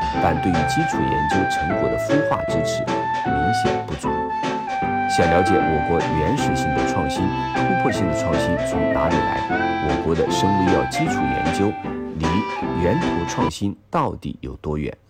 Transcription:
Already playing: A5
0.01 kick, crash
0.13 C2 C3 E3 G3 C4 E4 A4 G5, brush sweep, kick
0.32 A5
0.36 G5
0.49 F#5
0.53 C3 E3 G3 C4 E4 A4 G5, snare, hi-hat pedal
0.79 snare
0.92 G1 C3 E3 G3 C4 E4 A4 A5, brush sweep, kick
1.31 C3 E3 G3 C4 E4 A4 G5, snare, hi-hat pedal
1.56 snare
1.70 A1 E3 G3 C#4 E4 A4 E5, brush sweep, kick
2.08 E3 G3 C#4 E4 A4 C#5, snare, hi-hat pedal
2.33 E5
2.48 E1 E3 G3 C#4 E4 A4, brush sweep, kick
2.86 E3 G3 C#4 E4 A4 A5, snare, hi-hat pedal
3.13 snare
3.25 A1 D3 A3 C4 F#4 A4 F#5, brush sweep, kick
3.65 D3 A3 C4 F#4 A4, snare, hi-hat pedal
3.90 snare
4.03 D2 D3 A3 C4 F#4 A4 B5, brush sweep, kick
4.08 A5
4.29 A5
4.43 D3 A3 C4 F#4 A4, snare, hi-hat pedal
4.67 G5, snare
4.82 G1 D3 G3 B3 D4 G4, brush sweep, kick
5.20 G1 D3 G3 B3 D4 G4 D5, snare, hi-hat pedal
5.34 A4
5.47 E4
5.60 A1 D3 G3 B3 D4 G4, brush sweep, kick
5.99 B1 D3 G3 B3 D4 G4 A5, snare, hi-hat pedal
6.25 snare
6.37 C2 C3 G3 B3 C4 E4 G4 G5, brush sweep, kick
6.76 C3 G3 B3 E4 G4, snare, hi-hat pedal
7.16 C2 C3 G3 B3 E4 G4 A5, brush sweep, kick
7.55 B1 C3 G3 B3 C4 E4 G4 G5, snare, hi-hat pedal
7.89 B3 D#5
7.93 A1 E3 A3 C4 E4 A4 E5, brush sweep, kick
8.31 B1 E3 A3 C4 E4 A4 E5, snare, hi-hat pedal
8.36 D5
8.57 C4 E5, snare
8.72 A1 E3 A3 C4 E4 A4 F#5, brush sweep, kick
8.77 E5
8.91 D#5 E5
9.09 G1 E3 A3 C4 E4 A4 A5, snare, hi-hat pedal
9.36 snare
9.49 F1 F3 C4 E4 A4 G5, brush sweep, kick
9.88 F3 C4 E4 A4, snare, hi-hat pedal
10.14 snare
10.22 E4 G5
10.26 C2 F3 C4 E4 A4 A5, brush sweep, kick
10.31 F4
10.66 F3 C4 E4 A4 G5, snare, hi-hat pedal
10.92 D4 F5, snare
11.05 G1 D3 G3 B3 D4 G4 G5, brush sweep, kick
11.45 D3 G3 B3 D4 G4, snare, hi-hat pedal
11.84 D2 D3 G3 B3 D4 G4, brush sweep, kick
12.23 D3 G3 B3 D4 G4 B5, snare, hi-hat pedal
12.48 snare
12.56 E4 G#5
12.62 C2 C3 G3 B3 E4 G4 A5, brush sweep, kick
13.01 C3 G3 B3 E4 G4, snare, hi-hat pedal
13.27 snare
13.40 C2 C3 G3 B3 E4 G4 B5, brush sweep, kick, snare

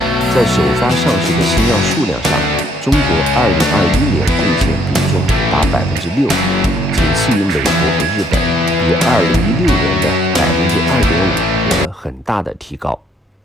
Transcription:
Already playing: B1 B2 F#3 A3 B3
0.21 open hi-hat
0.89 E2 E3 B3 E4, snare
1.07 snare
1.24 snare
1.41 snare
1.57 F#1 F#2 C#3 F#3, kick, crash
1.91 muted overdriven electric guitar stroke, muted distorted electric guitar stroke, muted picked electric bass stroke, crash
2.25 D2 D3 A3 D4, snare, crash
2.58 muted picked electric bass stroke, muted overdriven electric guitar stroke, muted distorted electric guitar stroke, crash
2.92 C#2 C#3 G#3 C#4, kick, crash
3.26 crash
3.59 D2 D3 A3 D4, snare, crash
3.94 F#1 F#2 C#3, kick, crash
4.27 E2 E3 B3 E4, kick, crash
4.61 F#1 F#2 C#3, kick, crash
4.95 F#1 F#2 C#3, snare, crash
5.29 A1 A2 E3 A3, kick, crash
5.62 F#1 F#2 C#3, kick, crash
5.96 muted distorted electric guitar stroke, muted picked electric bass stroke, muted overdriven electric guitar stroke, crash
6.30 F#1 F#2 C#3 F#3, snare, crash
6.64 F#1 F#2 C#3, kick, crash
6.97 A1 A2 E3 A3, kick, crash
7.31 muted distorted electric guitar stroke, muted picked electric bass stroke, muted overdriven electric guitar stroke, crash
7.49 snare
7.65 E2 E3 B3 E4, snare, crash
7.99 muted distorted electric guitar stroke, muted picked electric bass stroke, muted overdriven electric guitar stroke, crash
8.17 snare
8.33 E2 E3 B3 E4, kick, crash
8.67 crash
9.00 E2 E3 B3 E4, snare, crash
9.34 A1 A2 E3, kick, crash
9.68 F#2 F#3 C#4 F#4, kick, crash
10.02 crash
10.35 E2 E3 B3 E4, snare, crash
10.69 crash
10.86 snare
11.02 A1 A2 E3 A3, kick, crash
11.37 crash
11.70 F#1 F#2 C#3 F#3, snare, crash

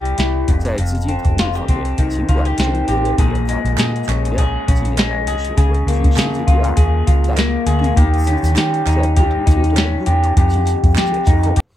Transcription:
Already playing: C2 C3 G3 E4 G4
0.05 closed hi-hat
0.18 C2 E4, snare, closed hi-hat
0.48 F1 F2, kick, closed hi-hat
0.65 closed hi-hat
0.78 F1 F2, closed hi-hat
0.95 closed hi-hat
1.08 C4, closed hi-hat
1.25 F1, kick, closed hi-hat
1.38 F4, snare, closed hi-hat
1.55 G4, closed hi-hat
1.68 C2 C4, kick, closed hi-hat
1.85 closed hi-hat
1.98 C2 D#3, kick, closed hi-hat
2.15 closed hi-hat
2.29 C#2 F4, kick, closed hi-hat
2.45 G4, closed hi-hat
2.58 C2 C4, snare, closed hi-hat
2.75 closed hi-hat
2.88 A1 G4, closed hi-hat
3.05 closed hi-hat
3.18 A#1 A#2 G#4, kick, closed hi-hat
3.35 closed hi-hat
3.49 G#3, closed hi-hat
3.64 A#1, closed hi-hat
3.78 A#2 G#4, snare, clap, closed hi-hat
3.96 closed hi-hat
4.08 A#1 C#4, clap, closed hi-hat
4.25 closed hi-hat
4.38 G#4, kick, closed hi-hat
4.68 A#1 C#4, kick, closed hi-hat
4.85 closed hi-hat
4.97 G#3, snare, clap, closed hi-hat
5.27 C2 G#4, closed hi-hat
5.45 closed hi-hat
5.57 C#2 C#3 G#4, kick, closed hi-hat
5.74 closed hi-hat
5.87 C#2 A#3, closed hi-hat
6.04 kick, closed hi-hat
6.16 C#3 G#4, snare, clap, closed hi-hat
6.35 closed hi-hat
6.47 C#2 F4, kick, closed hi-hat
6.64 closed hi-hat
6.77 D#2 G#4, kick, closed hi-hat
7.07 C#2 F4, kick, closed hi-hat
7.24 closed hi-hat
7.37 A#3, snare, clap, closed hi-hat
7.66 D2 G#4, closed hi-hat
7.84 closed hi-hat
7.96 D#2 D#3 G4, kick, closed hi-hat
8.14 closed hi-hat
8.27 C#4, closed hi-hat
8.43 D#2, closed hi-hat
8.56 D#3 G4, snare, clap, closed hi-hat
8.74 closed hi-hat
8.86 D#2 D#4, clap, closed hi-hat
9.03 closed hi-hat
9.16 G4, kick, closed hi-hat
9.46 D#2 D#4, kick, closed hi-hat
9.64 closed hi-hat
9.76 C#4, snare, clap, closed hi-hat
10.06 E2 G4, closed hi-hat
10.24 closed hi-hat
10.37 F2 G4, kick, closed hi-hat
10.54 closed hi-hat
10.67 closed hi-hat
10.83 F2, kick, closed hi-hat
10.95 F3 G4, snare, clap, closed hi-hat
11.14 closed hi-hat
11.27 F2 D#4, kick, closed hi-hat
11.43 closed hi-hat
11.56 G2 G4, kick, closed hi-hat

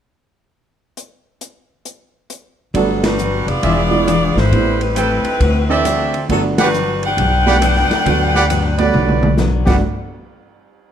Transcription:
0.97 closed hi-hat
1.41 closed hi-hat
1.85 closed hi-hat
2.30 closed hi-hat
2.74 G1 G2 F#3 G3 A3 B3 D4 F#4 A4, kick, ride
3.03 G3 D4 F#4 B4, snare, ride
3.19 G2 F#3 B3 D4, hi-hat pedal
3.47 F1 B3 F4 G#4 D5, ride
3.62 E1 E3 G#3 D4 F4 G#4 D5 E5, kick, ride
3.91 F3 G#3 B3 D4 E4
4.07 E3 G#3 D4 F4, cross-stick, hi-hat pedal, ride
4.35 G#1 G3 E4 B4 C5, snare
4.51 A1 G3 A3 B3 C4 E4 G4 B4, kick, ride
4.81 G3 C4 E4 B4, ride
4.96 A3 C4 G4 A4 B4 G5, hi-hat pedal, ride
5.24 muted upright bass stroke, ride
5.40 D2 D3 A3 C4 F#4, kick, ride
5.69 E3 A3 C4 D4 E4 A4 D5 E5
5.84 D3 A3 C4 F#4, cross-stick, hi-hat pedal, ride
6.14 ride
6.28 G1 G2 F#3 G3 A3 B3 D4 F#4 A4, kick, ride
6.58 G3 D4 F#4 G4 B4 D5 F#5, snare, ride
6.73 G2 F#3 B3 D4, hi-hat pedal
7.03 D4 B4 F#5 G5, ride
7.17 B1 G2 F#3 B3 D4, kick, ride
7.46 G3 A3 B3 D4 F#4 G4 B4 D5 F#5, snare
7.61 G2 F#3 B3 D4, cross-stick, hi-hat pedal, ride
7.76 snare
7.90 muted upright bass stroke, snare, ride
8.04 D2 G2 F#3 G3 A3 B3 D4 F#4, kick, ride
8.34 G4 B4 D5 F#5, snare
8.49 G2 F#3 B3 D4, hi-hat pedal, ride
8.78 F#3 G3 A3 B3 D4 B4 D5, ride
8.93 B1 G2 F#3 B3 D4, mid tom
9.09 mid tom
9.23 mid tom
9.37 G2 F#3 B3 D4, snare, hi-hat pedal
9.65 G1 G2 F#3 G3 A3 B3 D4 F#4 G4 B4 D5 F#5, kick, snare, crash

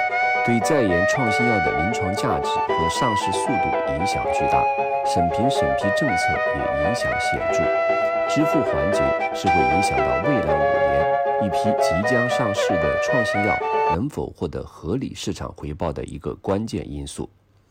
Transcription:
0.09 B4 D#5 F#5
0.23 B4 D#5 F#5
0.35 B4 D#5 F#5
0.48 D#5 F#5
0.61 B4 D5 D#5 F#5
0.75 D#5 F#5
0.88 B4 D#5 F#5
1.01 D#5 F#5
1.13 A4 D5 F#5 G5
1.19 F#5
1.27 A4 D5 F#5
1.39 A4 D5 F#5
1.52 D5 F#5
1.65 A4 D5 F#5
1.78 D5 F#5
1.91 A4 D5 F#5
2.04 D5 F#5
2.17 A4 D5 F#5
2.30 A4 D5 F#5
2.43 A4 D5 F#5 A5
2.57 D5 F#5
2.68 E4 G4 B4 E5 G5 B5
2.82 E4 B4 G5
2.95 E4 B4 E5 G5 B5
3.08 E4 B4 G5
3.20 E4 B4 E5 G5 A5
3.33 E4 G4 B4 E5 G5
3.46 E4 G4 B4 E5 G5
3.59 E4 B4 G5
3.72 E4 G4 B4 E5 G5
3.86 E4 B4 G5
3.99 E4 B4 E5 G5
4.12 E4 B4 G5
4.24 G#4 C#5 F5 G#5
4.38 G#4 C#5 F5
4.51 G#4 C#5 F5
4.64 C#5 F5
4.78 G#4 C#5 F5
4.91 C#5 F5
5.03 G#4 C#5 F5
5.17 C#5 F5
5.30 G#4 C#5 F5
5.43 G#4 C#5 F5
5.55 G#4 C#5 D5 F5
5.68 C#5 F5
5.81 B4 D#5 F#5
5.94 D#5 F#5
6.06 B4 D#5 F#5
6.20 D#5 F#5
6.33 B4 D#5 F#5
6.46 B4 D#5 F#5
6.59 B4 D5 D#5 F#5
6.71 D#5 F#5
6.84 B4 D#5 F#5
6.98 D#5 F#5
7.10 B4 D#5 F#5
7.23 D#5 F#5
7.36 E4 B4 E5 G5
7.49 E4 G4 B4 E5 G5
7.62 E4 G4 B4 E5 G5
7.75 E4 B4 G5
7.89 E4 G4 B4 E5 G5
8.01 E4 B4 G5
8.15 E4 B4 E5 G5
8.27 E4 B4 G5
8.40 E4 B4 E5 G5
8.52 E4 G4 B4 E5 G5
8.65 E4 G4 B4 D#5 E5 G5
8.72 D5
8.79 E4 B4 G5
8.92 E4 G4 B4 E5 G5
9.05 E4 B4 G5
9.19 E4 B4 E5 G5
9.32 E4 B4 G5
9.45 E4 B4 E5 G5
9.58 E4 G4 B4 E5 G5
9.70 E4 G4 B4 E5 G5
9.84 E4 B4 G5
9.97 E4 G4 B4 E5 G5
10.10 E4 B4 G5
10.22 E4 B4 D5 E5 G5
10.35 E4 B4 G5
10.47 G#4 C#5 D5 F5
10.51 C#5
10.61 G#4 C#5 F5
10.73 G#4 C#5 F5
10.87 C#5 F5
10.99 G#4 C#5 F5
11.12 C#5 F5
11.25 G#4 C#5 F5
11.38 C#5 F5
11.51 G#4 C#5 F5
11.65 G#4 C#5 F5
11.78 G#4 C#5 E5 F5
11.90 C#5 F5
12.03 B4 D#5 F#5
12.17 D#5 F#5
12.30 B4 D5 D#5 F#5
12.43 D#5 F#5
12.55 B4 D5 D#5 F#5
12.63 B4
12.69 B4 D5 D#5 F#5
12.82 B4 D#5 F#5
12.95 D#5 F#5
13.08 B4 D#5 F#5
13.21 D#5 F#5
13.34 B4 D#5 F#5
13.47 D#5 F#5
13.60 A4 D5 F#5 A5
13.73 A4 D5 F#5
13.86 A4 D5 F#5

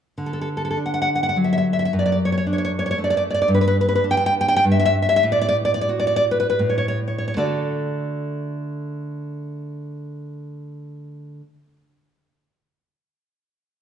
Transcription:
0.18 D3
0.26 A4
0.33 A4
0.41 A4
0.57 A4
0.65 A4
0.71 A4
0.77 D4
0.86 F#5
0.94 F#5
1.02 F#5
1.15 F#5
1.23 F#5
1.29 F#5
1.36 F#3
1.44 E5
1.53 E5
1.58 E5
1.73 E5
1.79 E5
1.85 E5
1.93 F#2
1.99 D5
2.06 D5
2.12 D5
2.25 C#5
2.32 C#5
2.38 C#5
2.47 D4
2.53 C#5
2.58 C#5
2.65 C#5
2.79 C#5
2.86 C#5
2.91 C#5
2.98 A3
3.04 D5
3.10 D5
3.17 D5
3.31 D5
3.42 D5
3.48 G2
3.55 B4
3.61 B4
3.68 B4
3.81 B4
3.89 B4
3.95 B4
4.04 D4
4.11 G5
4.17 G5
4.26 G5
4.41 G5
4.48 G5
4.56 G5
4.64 G2
4.72 E5
4.80 E5
4.85 E5
5.02 E5
5.09 E5
5.16 E5
5.23 A2
5.32 D5
5.42 D5
5.49 D5
5.65 D5
5.74 D5
5.81 D5
5.89 F#4
6.00 D5
6.07 D5
6.16 D5
6.31 B4
6.40 B4
6.50 B4
6.59 A2
6.70 C#5
6.78 C#5
6.88 C#5
7.08 C#5
7.18 C#5
7.28 C#5
7.37 D3 A3 F#4 A4 D5

